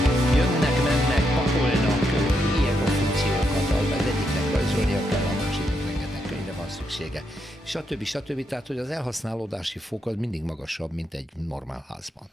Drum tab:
CC |----------------|x---------------|----------------|x---------------|
HH |o---o-o---------|--o-o-o-o-o-o-o-|o-o-o-o-o-o-o-o-|--o-o-o-o-o-o-o-|
SD |----o---o-o-oooo|----o-------o---|----o-------o---|----o-------o---|
BD |o-o-----o-------|o-o-----o-o-----|o-o-----o-o-----|o-o-----o-o-----|

CC |----------------|
HH |----------------|
SD |oo-oo-oo-oo-oooo|
BD |o-------o-------|